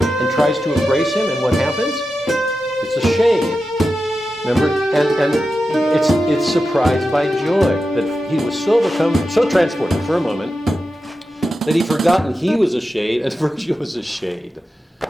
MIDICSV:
0, 0, Header, 1, 6, 480
1, 0, Start_track
1, 0, Time_signature, 4, 2, 24, 8
1, 0, Tempo, 761421
1, 7916, End_track
2, 0, Start_track
2, 0, Title_t, "Violin"
2, 0, Program_c, 0, 40
2, 0, Note_on_c, 0, 72, 85
2, 451, Note_off_c, 0, 72, 0
2, 477, Note_on_c, 0, 74, 81
2, 932, Note_off_c, 0, 74, 0
2, 949, Note_on_c, 0, 74, 90
2, 1288, Note_off_c, 0, 74, 0
2, 1319, Note_on_c, 0, 74, 78
2, 1438, Note_on_c, 0, 72, 80
2, 1448, Note_off_c, 0, 74, 0
2, 1912, Note_on_c, 0, 70, 84
2, 1921, Note_off_c, 0, 72, 0
2, 2167, Note_on_c, 0, 72, 68
2, 2177, Note_off_c, 0, 70, 0
2, 2216, Note_on_c, 0, 70, 67
2, 2226, Note_off_c, 0, 72, 0
2, 2277, Note_on_c, 0, 69, 67
2, 2287, Note_off_c, 0, 70, 0
2, 2319, Note_on_c, 0, 70, 66
2, 2328, Note_off_c, 0, 69, 0
2, 2384, Note_off_c, 0, 70, 0
2, 2384, Note_on_c, 0, 70, 82
2, 2454, Note_off_c, 0, 70, 0
2, 2454, Note_on_c, 0, 69, 82
2, 2874, Note_on_c, 0, 67, 72
2, 2884, Note_off_c, 0, 69, 0
2, 3116, Note_off_c, 0, 67, 0
2, 3123, Note_on_c, 0, 69, 72
2, 3361, Note_on_c, 0, 70, 83
2, 3371, Note_off_c, 0, 69, 0
2, 3830, Note_on_c, 0, 65, 75
2, 3840, Note_off_c, 0, 70, 0
2, 4190, Note_off_c, 0, 65, 0
2, 4194, Note_on_c, 0, 65, 71
2, 4311, Note_on_c, 0, 67, 73
2, 4321, Note_off_c, 0, 65, 0
2, 4675, Note_on_c, 0, 63, 66
2, 4684, Note_off_c, 0, 67, 0
2, 4788, Note_on_c, 0, 62, 68
2, 4798, Note_off_c, 0, 63, 0
2, 7196, Note_off_c, 0, 62, 0
2, 7916, End_track
3, 0, Start_track
3, 0, Title_t, "Violin section"
3, 0, Program_c, 1, 48
3, 0, Note_on_c, 1, 72, 86
3, 467, Note_on_c, 1, 74, 85
3, 472, Note_off_c, 1, 72, 0
3, 939, Note_off_c, 1, 74, 0
3, 946, Note_on_c, 1, 74, 90
3, 1406, Note_off_c, 1, 74, 0
3, 1433, Note_on_c, 1, 72, 86
3, 1909, Note_on_c, 1, 70, 85
3, 1915, Note_off_c, 1, 72, 0
3, 2393, Note_off_c, 1, 70, 0
3, 2401, Note_on_c, 1, 69, 83
3, 2879, Note_off_c, 1, 69, 0
3, 2886, Note_on_c, 1, 67, 83
3, 3105, Note_off_c, 1, 67, 0
3, 3113, Note_on_c, 1, 69, 79
3, 3353, Note_on_c, 1, 70, 74
3, 3356, Note_off_c, 1, 69, 0
3, 3596, Note_off_c, 1, 70, 0
3, 3596, Note_on_c, 1, 63, 73
3, 3835, Note_on_c, 1, 65, 82
3, 3837, Note_off_c, 1, 63, 0
3, 4311, Note_on_c, 1, 67, 73
3, 4317, Note_off_c, 1, 65, 0
3, 4795, Note_off_c, 1, 67, 0
3, 4807, Note_on_c, 1, 62, 70
3, 7180, Note_off_c, 1, 62, 0
3, 7916, End_track
4, 0, Start_track
4, 0, Title_t, "Qanun"
4, 0, Program_c, 2, 107
4, 0, Note_on_c, 2, 70, 80
4, 13, Note_on_c, 2, 72, 95
4, 489, Note_off_c, 2, 70, 0
4, 489, Note_on_c, 2, 74, 93
4, 679, Note_off_c, 2, 72, 0
4, 961, Note_off_c, 2, 74, 0
4, 964, Note_on_c, 2, 74, 98
4, 1445, Note_on_c, 2, 72, 100
4, 1585, Note_off_c, 2, 74, 0
4, 1909, Note_on_c, 2, 70, 92
4, 2111, Note_off_c, 2, 72, 0
4, 2397, Note_on_c, 2, 69, 93
4, 2434, Note_off_c, 2, 70, 0
4, 2883, Note_on_c, 2, 67, 92
4, 3123, Note_off_c, 2, 69, 0
4, 3125, Note_on_c, 2, 69, 82
4, 3151, Note_off_c, 2, 67, 0
4, 3154, Note_on_c, 2, 67, 70
4, 3211, Note_off_c, 2, 69, 0
4, 3214, Note_on_c, 2, 69, 82
4, 3363, Note_on_c, 2, 70, 88
4, 3401, Note_off_c, 2, 69, 0
4, 3617, Note_on_c, 2, 63, 71
4, 3847, Note_on_c, 2, 65, 87
4, 3945, Note_off_c, 2, 67, 0
4, 4076, Note_off_c, 2, 70, 0
4, 4332, Note_on_c, 2, 67, 81
4, 4370, Note_off_c, 2, 67, 0
4, 4373, Note_on_c, 2, 67, 56
4, 4416, Note_off_c, 2, 67, 0
4, 4419, Note_on_c, 2, 67, 59
4, 4468, Note_off_c, 2, 67, 0
4, 4470, Note_on_c, 2, 67, 47
4, 4506, Note_off_c, 2, 67, 0
4, 4509, Note_on_c, 2, 67, 54
4, 4526, Note_off_c, 2, 63, 0
4, 4558, Note_off_c, 2, 67, 0
4, 4560, Note_on_c, 2, 67, 46
4, 4617, Note_off_c, 2, 67, 0
4, 4619, Note_on_c, 2, 67, 60
4, 4653, Note_off_c, 2, 67, 0
4, 4656, Note_on_c, 2, 67, 52
4, 4695, Note_off_c, 2, 65, 0
4, 4702, Note_off_c, 2, 67, 0
4, 4704, Note_on_c, 2, 67, 64
4, 4796, Note_on_c, 2, 62, 78
4, 5496, Note_off_c, 2, 67, 0
4, 7174, Note_off_c, 2, 62, 0
4, 7863, Note_on_c, 2, 63, 61
4, 7916, Note_off_c, 2, 63, 0
4, 7916, End_track
5, 0, Start_track
5, 0, Title_t, "Frame drum"
5, 3, Note_on_c, 9, 64, 79
5, 66, Note_off_c, 9, 64, 0
5, 238, Note_on_c, 9, 64, 68
5, 301, Note_off_c, 9, 64, 0
5, 478, Note_on_c, 9, 64, 80
5, 541, Note_off_c, 9, 64, 0
5, 956, Note_on_c, 9, 64, 83
5, 1019, Note_off_c, 9, 64, 0
5, 1433, Note_on_c, 9, 64, 61
5, 1496, Note_off_c, 9, 64, 0
5, 1917, Note_on_c, 9, 64, 88
5, 1980, Note_off_c, 9, 64, 0
5, 2154, Note_on_c, 9, 64, 64
5, 2217, Note_off_c, 9, 64, 0
5, 2394, Note_on_c, 9, 64, 92
5, 2457, Note_off_c, 9, 64, 0
5, 2871, Note_on_c, 9, 64, 82
5, 2934, Note_off_c, 9, 64, 0
5, 3360, Note_on_c, 9, 64, 62
5, 3423, Note_off_c, 9, 64, 0
5, 3841, Note_on_c, 9, 64, 91
5, 3904, Note_off_c, 9, 64, 0
5, 4081, Note_on_c, 9, 64, 66
5, 4144, Note_off_c, 9, 64, 0
5, 4318, Note_on_c, 9, 64, 95
5, 4381, Note_off_c, 9, 64, 0
5, 4802, Note_on_c, 9, 64, 88
5, 4865, Note_off_c, 9, 64, 0
5, 5284, Note_on_c, 9, 64, 62
5, 5347, Note_off_c, 9, 64, 0
5, 5764, Note_on_c, 9, 64, 87
5, 5827, Note_off_c, 9, 64, 0
5, 6005, Note_on_c, 9, 64, 66
5, 6068, Note_off_c, 9, 64, 0
5, 6246, Note_on_c, 9, 64, 91
5, 6309, Note_off_c, 9, 64, 0
5, 6726, Note_on_c, 9, 64, 82
5, 6789, Note_off_c, 9, 64, 0
5, 7203, Note_on_c, 9, 64, 65
5, 7266, Note_off_c, 9, 64, 0
5, 7680, Note_on_c, 9, 64, 73
5, 7743, Note_off_c, 9, 64, 0
5, 7916, End_track
6, 0, Start_track
6, 0, Title_t, "Riq"
6, 13, Note_on_c, 9, 54, 63
6, 76, Note_off_c, 9, 54, 0
6, 250, Note_on_c, 9, 54, 45
6, 313, Note_off_c, 9, 54, 0
6, 486, Note_on_c, 9, 54, 54
6, 549, Note_off_c, 9, 54, 0
6, 967, Note_on_c, 9, 54, 62
6, 1030, Note_off_c, 9, 54, 0
6, 1089, Note_on_c, 9, 54, 18
6, 1152, Note_off_c, 9, 54, 0
6, 1206, Note_on_c, 9, 54, 19
6, 1270, Note_off_c, 9, 54, 0
6, 1442, Note_on_c, 9, 54, 52
6, 1505, Note_off_c, 9, 54, 0
6, 1561, Note_on_c, 9, 54, 19
6, 1624, Note_off_c, 9, 54, 0
6, 1796, Note_on_c, 9, 54, 19
6, 1859, Note_off_c, 9, 54, 0
6, 1920, Note_on_c, 9, 54, 63
6, 1983, Note_off_c, 9, 54, 0
6, 2154, Note_on_c, 9, 54, 51
6, 2217, Note_off_c, 9, 54, 0
6, 2395, Note_on_c, 9, 54, 62
6, 2458, Note_off_c, 9, 54, 0
6, 2878, Note_on_c, 9, 54, 59
6, 2941, Note_off_c, 9, 54, 0
6, 3002, Note_on_c, 9, 54, 17
6, 3065, Note_off_c, 9, 54, 0
6, 3120, Note_on_c, 9, 54, 19
6, 3183, Note_off_c, 9, 54, 0
6, 3359, Note_on_c, 9, 54, 50
6, 3422, Note_off_c, 9, 54, 0
6, 3480, Note_on_c, 9, 54, 18
6, 3543, Note_off_c, 9, 54, 0
6, 3722, Note_on_c, 9, 54, 18
6, 3785, Note_off_c, 9, 54, 0
6, 3839, Note_on_c, 9, 54, 68
6, 3902, Note_off_c, 9, 54, 0
6, 4083, Note_on_c, 9, 54, 45
6, 4146, Note_off_c, 9, 54, 0
6, 4324, Note_on_c, 9, 54, 58
6, 4388, Note_off_c, 9, 54, 0
6, 4809, Note_on_c, 9, 54, 58
6, 4872, Note_off_c, 9, 54, 0
6, 4925, Note_on_c, 9, 54, 17
6, 4988, Note_off_c, 9, 54, 0
6, 5049, Note_on_c, 9, 54, 17
6, 5112, Note_off_c, 9, 54, 0
6, 5289, Note_on_c, 9, 54, 45
6, 5352, Note_off_c, 9, 54, 0
6, 5413, Note_on_c, 9, 54, 16
6, 5476, Note_off_c, 9, 54, 0
6, 5652, Note_on_c, 9, 54, 16
6, 5715, Note_off_c, 9, 54, 0
6, 5767, Note_on_c, 9, 54, 67
6, 5830, Note_off_c, 9, 54, 0
6, 5890, Note_on_c, 9, 54, 16
6, 5953, Note_off_c, 9, 54, 0
6, 6008, Note_on_c, 9, 54, 45
6, 6071, Note_off_c, 9, 54, 0
6, 6245, Note_on_c, 9, 54, 62
6, 6308, Note_off_c, 9, 54, 0
6, 6490, Note_on_c, 9, 54, 15
6, 6553, Note_off_c, 9, 54, 0
6, 6724, Note_on_c, 9, 54, 60
6, 6787, Note_off_c, 9, 54, 0
6, 6964, Note_on_c, 9, 54, 18
6, 7027, Note_off_c, 9, 54, 0
6, 7205, Note_on_c, 9, 54, 55
6, 7257, Note_off_c, 9, 54, 0
6, 7257, Note_on_c, 9, 54, 61
6, 7320, Note_off_c, 9, 54, 0
6, 7320, Note_on_c, 9, 54, 66
6, 7379, Note_off_c, 9, 54, 0
6, 7379, Note_on_c, 9, 54, 66
6, 7440, Note_off_c, 9, 54, 0
6, 7440, Note_on_c, 9, 54, 76
6, 7503, Note_off_c, 9, 54, 0
6, 7503, Note_on_c, 9, 54, 79
6, 7560, Note_off_c, 9, 54, 0
6, 7560, Note_on_c, 9, 54, 85
6, 7619, Note_off_c, 9, 54, 0
6, 7619, Note_on_c, 9, 54, 81
6, 7682, Note_off_c, 9, 54, 0
6, 7916, End_track
0, 0, End_of_file